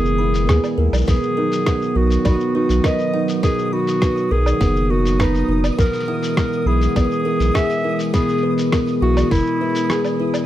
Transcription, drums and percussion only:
0.05 shaker soft
0.34 open hi-hat soft
0.34 shaker medium
0.49 kick loud
0.49 cross-stick medium
0.49 open hi-hat soft
0.49 shaker medium
0.64 open hi-hat soft
0.64 low woodblock medium
0.64 shaker soft
0.93 open hi-hat soft
0.93 low woodblock medium
0.93 shaker medium
0.97 shaker medium
1.01 shaker soft
1.05 kick loud
1.05 open hi-hat medium
1.05 shaker soft
1.08 shaker medium
1.12 shaker soft
1.16 shaker soft
1.20 shaker soft
1.23 shaker soft
1.52 open hi-hat soft
1.52 shaker medium
1.66 kick loud
1.66 cross-stick medium
1.66 open hi-hat soft
1.66 shaker medium
1.82 shaker soft
2.10 open hi-hat soft
2.10 shaker medium
2.25 kick loud
2.25 open hi-hat medium
2.25 low woodblock medium
2.25 shaker soft
2.40 shaker soft
2.69 open hi-hat soft
2.69 shaker medium
2.84 kick loud
2.84 cross-stick medium
2.84 open hi-hat soft
2.84 shaker soft
2.99 open hi-hat soft
2.99 shaker soft
3.28 open hi-hat soft
3.28 shaker medium
3.43 kick loud
3.43 open hi-hat medium
3.43 shaker medium
3.59 shaker soft
3.87 open hi-hat soft
3.87 shaker medium
4.02 kick loud
4.02 cross-stick medium
4.02 open hi-hat medium
4.02 shaker soft
4.17 shaker soft
4.46 low woodblock medium
4.46 shaker medium
4.61 kick loud
4.61 open hi-hat medium
4.61 shaker medium
4.76 shaker soft
5.05 open hi-hat soft
5.05 shaker medium
5.20 kick loud
5.20 cross-stick medium
5.20 open hi-hat medium
5.20 shaker soft
5.35 open hi-hat soft
5.35 shaker soft
5.64 open hi-hat soft
5.64 low woodblock medium
5.64 shaker medium
5.79 kick loud
5.79 open hi-hat soft
5.79 shaker medium
5.86 open hi-hat soft
5.93 open hi-hat soft
5.93 shaker soft
6.00 open hi-hat soft
6.23 open hi-hat soft
6.23 shaker medium
6.37 kick loud
6.37 cross-stick loud
6.37 open hi-hat medium
6.37 shaker medium
6.53 shaker soft
6.81 open hi-hat soft
6.81 shaker medium
6.96 kick loud
6.96 open hi-hat medium
6.96 low woodblock medium
6.96 shaker medium
7.11 shaker soft
7.40 open hi-hat medium
7.40 shaker medium
7.55 kick loud
7.55 cross-stick medium
7.55 open hi-hat soft
7.55 shaker soft
7.70 open hi-hat soft
7.70 shaker soft
7.99 open hi-hat soft
7.99 shaker medium
8.14 kick loud
8.14 open hi-hat medium
8.14 shaker medium
8.28 open hi-hat soft
8.28 shaker soft
8.33 open hi-hat soft
8.38 open hi-hat soft
8.58 open hi-hat soft
8.58 shaker medium
8.72 kick loud
8.72 cross-stick medium
8.72 open hi-hat medium
8.72 shaker medium
8.87 open hi-hat soft
8.87 shaker soft
9.17 open hi-hat soft
9.17 low woodblock medium
9.17 shaker medium
9.31 kick loud
9.31 open hi-hat medium
9.31 shaker soft
9.34 shaker soft
9.37 shaker soft
9.39 shaker soft
9.44 shaker soft
9.47 shaker soft
9.75 open hi-hat soft
9.75 shaker medium
9.90 cross-stick medium
9.90 open hi-hat medium
9.90 shaker soft
10.04 open hi-hat soft
10.04 low woodblock medium
10.04 shaker soft
10.34 open hi-hat soft
10.34 low woodblock medium
10.34 shaker medium

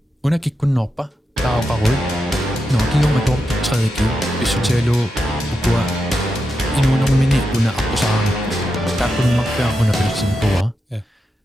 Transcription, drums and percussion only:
1.38 kick loud
1.38 ride loud
1.62 ride medium
1.85 kick loud
1.85 ride loud
2.09 ride medium
2.32 kick loud
2.32 snare loud
2.32 ride medium
2.56 ride medium
2.68 snare soft
2.79 kick loud
2.79 ride loud
3.03 kick loud
3.03 ride medium
3.27 kick loud
3.27 ride medium
3.50 kick loud
3.50 ride medium
3.74 ride loud
3.98 kick loud
3.98 ride medium
4.22 snare loud
4.22 ride medium
4.45 kick loud
4.45 ride medium
4.69 ride medium
4.93 ride medium
5.17 kick medium
5.17 ride loud
5.40 ride medium
5.64 kick loud
5.64 ride loud
5.88 ride medium
6.11 kick loud
6.11 snare loud
6.11 ride loud
6.35 ride medium
6.48 snare soft
6.60 kick loud
6.60 ride loud
6.83 kick loud
6.83 ride medium
7.07 kick loud
7.07 ride loud
7.31 kick loud
7.31 ride medium
7.54 ride loud
7.78 kick loud
7.78 ride medium
8.02 snare loud
8.02 ride loud
8.26 ride medium
8.51 snare medium
8.62 mid tom medium
8.74 mid tom medium
8.87 snare medium
8.98 kick loud
8.98 crash loud
9.22 open hi-hat medium
9.46 open hi-hat medium
9.70 open hi-hat medium
9.93 snare loud
9.93 open hi-hat medium
10.18 open hi-hat soft
10.42 kick medium
10.42 open hi-hat medium
10.54 snare soft

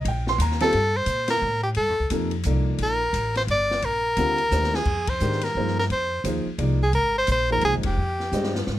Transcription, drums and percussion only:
0.05 ride medium
0.27 snare medium
0.40 hi-hat pedal medium
0.40 ride medium
0.51 snare soft
0.60 snare medium
0.60 ride medium
0.72 ride medium
1.06 hi-hat pedal medium
1.06 ride medium
1.28 snare medium
1.28 ride medium
1.74 ride medium
2.10 hi-hat pedal soft
2.10 ride medium
2.31 ride soft
2.43 hi-hat pedal medium
2.43 ride medium
2.78 ride medium
3.14 hi-hat pedal soft
3.14 ride medium
3.35 snare soft
3.35 ride soft
3.48 ride medium
3.71 snare soft
3.82 ride medium
4.17 hi-hat pedal soft
4.17 ride medium
4.38 ride soft
4.51 snare soft
4.51 hi-hat pedal medium
4.63 snare soft
4.74 snare medium
4.85 kick medium
4.85 crash medium
5.07 kick medium
5.07 ride medium
5.20 hi-hat pedal medium
5.31 snare soft
5.41 snare soft
5.41 ride medium
5.67 snare soft
5.79 snare soft
5.90 ride soft
6.24 hi-hat pedal soft
6.24 ride medium
6.59 ride medium
6.93 ride medium
7.27 hi-hat pedal medium
7.27 ride medium
7.61 ride medium
7.83 kick medium
7.83 ride medium
8.20 snare soft
8.32 snare soft
8.32 hi-hat pedal medium
8.43 snare medium
8.55 snare medium
8.66 snare medium

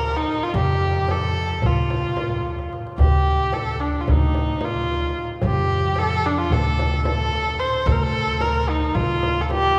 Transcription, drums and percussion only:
0.54 darbuka dum loud
0.54 frame drum medium
0.83 darbuka ka soft
1.08 darbuka tek medium
1.08 frame drum medium
1.62 frame drum medium
1.62 darbuka dum medium
1.90 darbuka tek medium
1.90 frame drum medium
2.17 darbuka tek medium
2.17 frame drum medium
2.45 darbuka tek soft
2.59 darbuka ka medium
2.73 darbuka tek medium
2.87 darbuka ka medium
2.99 frame drum medium
2.99 darbuka dum medium
3.53 darbuka tek medium
3.53 frame drum medium
4.07 darbuka dum medium
4.07 frame drum medium
4.34 darbuka tek medium
4.34 frame drum medium
4.61 darbuka tek medium
4.61 frame drum medium
5.42 frame drum medium
5.42 darbuka dum medium
5.96 darbuka tek medium
5.96 frame drum medium
6.51 darbuka dum medium
6.51 frame drum medium
6.77 darbuka tek medium
6.77 frame drum medium
7.05 darbuka tek medium
7.05 frame drum medium
7.87 frame drum medium
7.87 darbuka dum medium
8.41 darbuka tek medium
8.41 frame drum medium
8.95 darbuka dum medium
8.95 frame drum medium
9.23 darbuka tek medium
9.23 frame drum medium
9.50 darbuka tek medium
9.50 frame drum medium

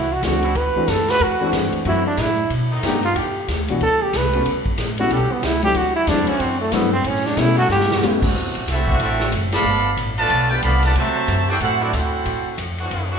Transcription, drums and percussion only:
0.23 kick soft
0.23 snare medium
0.23 hi-hat pedal medium
0.23 ride medium
0.43 ride medium
0.55 kick soft
0.55 ride medium
0.88 kick soft
0.88 snare medium
0.88 hi-hat pedal medium
0.88 ride medium
1.08 snare medium
1.08 ride soft
1.20 kick soft
1.20 ride medium
1.53 kick soft
1.53 snare medium
1.53 hi-hat pedal medium
1.53 ride medium
1.73 ride medium
1.85 kick soft
1.85 ride medium
2.17 kick soft
2.17 snare medium
2.17 hi-hat pedal medium
2.17 ride medium
2.50 kick soft
2.50 ride medium
2.83 kick soft
2.83 snare medium
2.83 hi-hat pedal medium
2.83 ride medium
3.03 ride medium
3.16 kick soft
3.16 ride medium
3.48 kick soft
3.48 snare medium
3.48 hi-hat pedal medium
3.48 ride medium
3.68 ride medium
3.81 kick soft
3.81 ride medium
4.13 kick soft
4.13 snare medium
4.13 hi-hat pedal medium
4.13 ride medium
4.33 ride medium
4.46 kick soft
4.46 ride medium
4.66 kick medium
4.78 kick soft
4.78 snare medium
4.78 hi-hat pedal medium
4.78 ride medium
4.98 ride medium
5.10 kick soft
5.10 ride medium
5.43 kick soft
5.43 snare medium
5.43 hi-hat pedal medium
5.43 ride medium
5.63 ride medium
5.75 kick soft
5.75 ride medium
6.07 kick soft
6.07 snare medium
6.07 hi-hat pedal medium
6.07 ride medium
6.27 ride medium
6.40 kick soft
6.40 ride medium
6.72 kick soft
6.72 snare medium
6.72 hi-hat pedal medium
6.72 ride medium
7.04 kick soft
7.04 ride medium
7.15 snare soft
7.26 snare medium
7.37 kick soft
7.37 snare medium
7.37 hi-hat pedal medium
7.37 ride medium
7.56 ride medium
7.69 snare medium
7.80 snare medium
7.91 snare loud
8.02 snare medium
8.02 hi-hat pedal medium
8.22 kick medium
8.22 crash medium
8.35 kick soft
8.55 ride medium
8.68 kick soft
8.68 snare soft
8.68 hi-hat pedal medium
8.68 ride medium
8.88 kick medium
9.00 kick soft
9.00 ride medium
9.20 snare medium
9.32 kick soft
9.32 hi-hat pedal medium
9.32 ride medium
9.52 snare loud
9.52 ride medium
9.97 kick soft
9.97 hi-hat pedal medium
9.97 ride medium
10.18 ride medium
10.30 kick soft
10.30 ride medium
10.62 kick soft
10.62 hi-hat pedal medium
10.62 ride medium
10.83 snare soft
10.83 ride medium
10.95 kick soft
10.95 ride medium
11.28 kick soft
11.28 hi-hat pedal medium
11.28 ride medium
11.60 kick soft
11.60 ride medium
11.93 kick soft
11.93 hi-hat pedal medium
11.93 ride medium
12.26 kick soft
12.26 ride medium
12.58 kick soft
12.58 hi-hat pedal medium
12.58 ride medium
12.78 ride medium
12.91 kick soft
12.91 ride medium

